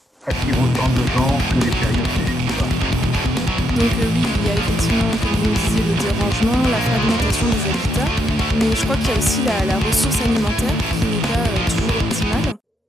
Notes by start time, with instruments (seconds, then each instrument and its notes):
0.31 picked electric bass E1, distorted electric guitar E2 B2, kick, open hi-hat
0.42 picked electric bass E1, distorted electric guitar E2 B2, kick
0.53 picked electric bass E1, distorted electric guitar E2 B2, kick, open hi-hat
0.75 picked electric bass G#1, distorted electric guitar G#2 D#3, snare, open hi-hat
0.85 picked electric bass E1, distorted electric guitar E2 B2, kick
0.96 picked electric bass E1, distorted electric guitar E2 B2, kick, open hi-hat
1.07 picked electric bass F1, distorted electric guitar F2 C3, kick
1.18 picked electric bass E1, distorted electric guitar E2 B2, kick, open hi-hat
1.29 picked electric bass E1, distorted electric guitar E2 B2, kick
1.39 picked electric bass E1, distorted electric guitar E2 B2, kick, open hi-hat
1.49 picked electric bass E1, distorted electric guitar E2 B2, kick
1.60 picked electric bass E1, distorted electric guitar E2 B2, snare, open hi-hat
1.71 picked electric bass B1, distorted electric guitar B2 F#3, kick
1.82 picked electric bass E1, distorted electric guitar E2 B2, kick, open hi-hat
1.92 picked electric bass E1, distorted electric guitar E2 B2, kick
2.04 picked electric bass E1, distorted electric guitar E2 B2, kick, open hi-hat
2.15 picked electric bass E1, distorted electric guitar E2 B2, kick
2.25 picked electric bass E1, distorted electric guitar E2 B2, kick, open hi-hat
2.48 picked electric bass G#1, distorted electric guitar G#2 D#3, snare, open hi-hat
2.59 picked electric bass E1, distorted electric guitar E2 B2, kick
2.70 picked electric bass E1, distorted electric guitar E2 B2, kick, open hi-hat
2.81 picked electric bass F1, distorted electric guitar F2 C3, kick
2.91 picked electric bass E1, distorted electric guitar E2 B2, kick, open hi-hat
3.02 picked electric bass E1, distorted electric guitar E2 B2, kick
3.13 picked electric bass E1, distorted electric guitar E2 B2, kick, open hi-hat
3.25 picked electric bass E1, distorted electric guitar E2 B2, kick
3.36 picked electric bass E1, distorted electric guitar E2 B2, snare, open hi-hat
3.47 picked electric bass B1, distorted electric guitar B2 F#3, kick
3.58 picked electric bass E1, distorted electric guitar E2 B2, kick, open hi-hat
3.68 picked electric bass E1, distorted electric guitar E2 B2, kick
3.79 picked electric bass A1, distorted electric guitar A2 E3, kick, open hi-hat
3.90 picked electric bass A1, distorted electric guitar A2 E3, kick
4.01 picked electric bass A1, distorted electric guitar A2 E3, kick, open hi-hat
4.24 picked electric bass C#2, distorted electric guitar C#3 G#3, snare, open hi-hat
4.35 picked electric bass A1, distorted electric guitar A2 E3, kick
4.46 picked electric bass A1, distorted electric guitar A2 E3, kick, open hi-hat
4.57 picked electric bass A#1, distorted electric guitar A#2 F3, kick
4.67 picked electric bass A1, distorted electric guitar A2 E3, kick, open hi-hat
4.78 picked electric bass A1, distorted electric guitar A2 E3, kick
4.89 picked electric bass A1, distorted electric guitar A2 E3, kick, open hi-hat
5.00 picked electric bass A1, distorted electric guitar A2 E3, kick
5.10 picked electric bass A1, distorted electric guitar A2 E3, snare, open hi-hat
5.21 picked electric bass E2, distorted electric guitar E3 B3, kick
5.32 picked electric bass A1, distorted electric guitar A2 E3, kick, open hi-hat
5.36 distorted electric guitar A2
5.43 picked electric bass A1, distorted electric guitar A2 E3, kick
5.53 picked electric bass A1, distorted electric guitar A2 E3, kick, open hi-hat
5.65 picked electric bass A1, distorted electric guitar A2 E3, kick
5.75 picked electric bass A1, distorted electric guitar A2 E3, kick, open hi-hat
5.97 picked electric bass C#2, distorted electric guitar C#3 G#3, snare, open hi-hat
6.08 picked electric bass A1, distorted electric guitar A2 E3, kick
6.19 picked electric bass A1, distorted electric guitar A2 E3, kick, open hi-hat
6.30 picked electric bass A#1, distorted electric guitar A#2 F3, kick
6.41 picked electric bass A1, distorted electric guitar A2 E3, kick, open hi-hat
6.52 picked electric bass A1, distorted electric guitar A2 E3, kick
6.63 picked electric bass A1, distorted electric guitar A2 E3, kick, open hi-hat
6.74 picked electric bass A#1, distorted electric guitar A#2 F3 A#3
6.86 high tom
6.96 picked electric bass C#2, distorted electric guitar C#3 G#3
7.08 picked electric bass F2, distorted electric guitar F3 C4, snare
7.19 picked electric bass G2, distorted electric guitar G3 D4, floor tom
7.29 picked electric bass D2, distorted electric guitar D3 A3, kick, crash, splash
7.40 picked electric bass D2, distorted electric guitar D3 A3, kick
7.51 picked electric bass D2, distorted electric guitar D3 A3, kick, open hi-hat
7.72 picked electric bass F2, distorted electric guitar F3 C4, snare, open hi-hat
7.83 picked electric bass D2, distorted electric guitar D3 A3, kick
7.95 picked electric bass D2, distorted electric guitar D3 A3, kick, open hi-hat
8.06 picked electric bass D2, distorted electric guitar D3 A3, kick
8.17 picked electric bass D2, distorted electric guitar D3 A3, kick, open hi-hat
8.28 picked electric bass D2, distorted electric guitar D3 A3, kick
8.38 picked electric bass D2, distorted electric guitar D3 A3, kick, open hi-hat
8.50 picked electric bass D2, distorted electric guitar D3 A3, kick
8.61 picked electric bass D2, distorted electric guitar D3 A3, snare, open hi-hat
8.72 picked electric bass A2, distorted electric guitar A3 E4, kick
8.83 picked electric bass D2, distorted electric guitar D3 A3, kick, open hi-hat
8.94 picked electric bass D2, distorted electric guitar D3 A3, kick
9.04 picked electric bass D2, distorted electric guitar D3 A3, kick, open hi-hat
9.16 picked electric bass D2, distorted electric guitar D3 A3, kick
9.26 picked electric bass D2, distorted electric guitar D3 A3, kick, open hi-hat
9.48 picked electric bass F2, distorted electric guitar F3 C4, snare, open hi-hat
9.59 picked electric bass D2, distorted electric guitar D3 A3, kick
9.70 picked electric bass D2, distorted electric guitar D3 A3, kick, open hi-hat
9.80 picked electric bass D2, distorted electric guitar D3 A3, kick
9.92 picked electric bass D2, distorted electric guitar D3 A3, kick, open hi-hat
10.03 picked electric bass D2, distorted electric guitar D3 A3, kick
10.13 picked electric bass D2, distorted electric guitar D3 A3, kick, open hi-hat
10.25 picked electric bass D2, distorted electric guitar D3 A3, kick
10.35 picked electric bass D2, distorted electric guitar D3 A3, snare, open hi-hat
10.47 picked electric bass A2, distorted electric guitar A3 E4, kick
10.58 picked electric bass D2, distorted electric guitar D3 A3, kick, open hi-hat
10.69 picked electric bass D2, distorted electric guitar D3 A3, kick
10.80 picked electric bass A1, distorted electric guitar A2 E3, kick, open hi-hat
10.91 picked electric bass A1, distorted electric guitar A2 E3, kick
11.02 picked electric bass A1, distorted electric guitar A2 E3, kick, open hi-hat
11.23 picked electric bass C#2, distorted electric guitar C#3 G#3, snare, open hi-hat
11.34 picked electric bass A1, distorted electric guitar A2 E3, kick
11.44 picked electric bass A1, distorted electric guitar A2 E3, kick, open hi-hat
11.56 picked electric bass A#1, distorted electric guitar A#2 F3, kick
11.67 picked electric bass A1, distorted electric guitar A2 E3, kick, open hi-hat
11.78 picked electric bass A1, distorted electric guitar A2 E3, kick
11.88 picked electric bass A1, distorted electric guitar A2 E3, kick, open hi-hat
11.99 picked electric bass A1, distorted electric guitar A2 E3, kick
12.10 picked electric bass A1, distorted electric guitar A2 E3, snare, open hi-hat
12.21 picked electric bass E2, distorted electric guitar E3 B3, kick
12.33 picked electric bass A1, distorted electric guitar A2 E3, kick, open hi-hat
12.44 picked electric bass A1, distorted electric guitar A2 E3, kick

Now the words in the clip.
attire autant de gens que les périodes estivales. Donc euh, oui, il y a effectivement, comme vous nous disiez, le dérangement, la fragmentation des habitats, mais je crois qu'il y a aussi la, la, ressource alimentaire qui n'est pas euh, toujours optimale.